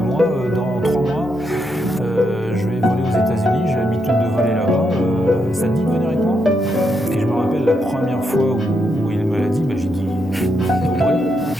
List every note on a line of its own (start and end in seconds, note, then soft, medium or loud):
0.00 0.80 D2 soft
0.00 0.52 F#3 soft
0.00 0.86 F#4 soft
0.00 0.20 C#5 medium
0.00 0.86 D5 medium
0.19 0.52 G3 soft
0.19 0.84 B4 medium
0.52 1.04 F#3 soft
0.83 2.80 D2 soft
0.83 2.18 A4 medium
1.17 1.70 D3 soft
1.50 2.04 F#4 soft
1.83 2.38 F#3 soft
2.17 2.53 G3 soft
2.17 2.84 B4 medium
2.53 2.85 F#3 soft
2.83 4.64 F#2 soft
2.83 3.15 F#5 medium
3.14 3.65 A3 soft
3.14 3.46 E5 medium
3.46 3.95 F#4 soft
3.46 4.08 F#5 medium
3.77 4.26 A3 soft
4.09 4.39 B3 soft
4.09 4.39 E5 medium
4.38 4.86 A3 soft
4.38 4.68 D5 medium
4.68 6.42 F#2 soft
4.68 5.27 C#5 medium
4.98 5.46 C#3 soft
5.27 5.75 F#4 soft
5.27 5.87 B4 medium
5.57 6.05 A3 soft
5.86 6.16 B3 soft
6.18 6.47 A3 soft
6.46 8.30 G2 medium
6.46 6.75 D5 medium
6.74 7.23 B3 soft
6.74 7.67 C#5 medium
7.05 7.55 E4 soft
7.36 7.87 B3 soft
7.67 8.01 C#4 soft
7.67 8.34 B4 medium
8.01 8.55 B3 soft
8.33 10.35 G2 soft
8.33 10.05 G4 medium
8.68 9.24 E3 soft
9.03 9.58 E4 soft
9.37 9.92 B3 soft
9.72 10.06 C#4 soft
10.07 10.39 B3 soft
10.40 11.54 B1 soft
10.60 10.93 F#3 soft
10.69 11.01 F#5 medium
10.81 11.14 B3 soft
11.00 11.34 D4 soft
11.00 11.54 E5 medium
11.21 11.42 C#4 soft
11.42 11.54 D4 soft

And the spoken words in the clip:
moi euh, dans trois mois euh, je vais voler aux États-Unis, j'ai l'habitude de voler là-bas, ça te dit de venir avec moi? Et je me rappelle la première fois où, il me l'a dit, bah, j'ai dit no way,